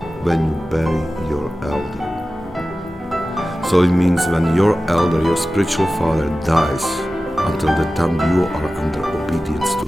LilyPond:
<<
  \new Staff \with { instrumentName = "Upright piano" } { \time 6/8 \key e \minor \tempo 4. = 73 <a' a''>8 <g' g''>4 <c'' c'''>8 <b' b''>4 | <a' a''>8 <fis' fis''>4 <e' e''>4 <e'' e'''>8 | <d'' d'''>8 <c'' c'''>4 <fis'' fis'''>8 <e'' e'''>4 | <d'' d'''>8 <b' b''>4 <a' a''>4 r8 |
\key g \major <d'' d'''>8 <c'' c'''>4 <d'' d'''>8 <g'' g'''>4 | <e'' e'''>4. <d'' d'''>4 <b' b''>8 | }
  \new Staff \with { instrumentName = "Upright piano" } { \time 6/8 \key e \minor <e,, e,>16 g16 e'16 b16 g16 b,16 b16 e'16 g16 b,16 g16 b,16 | b,,16 a16 dis'16 b16 a16 fis,16 e,16 g16 e'16 b16 g16 b,16 | a,,16 a16 e'16 a'16 e'16 c'16 a'16 e'16 a16 e,16 a16 e,16 | <e,, e,>16 gis16 e'16 gis'16 e'16 d'16 a,,16 a16 e'16 c'16 a16 e,16 |
\key g \major c,16 g16 e'16 g'16 e'16 c'16 g,,16 g16 d'16 g'16 b'16 g'16 | b,,16 g16 d'16 g'16 d'16 b16 g'16 d'16 g16 b,16 g16 b,16 | }
>>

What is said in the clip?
when you bury your elder. So it means when your elder, your spiritual father dies, until the time you are under obedience to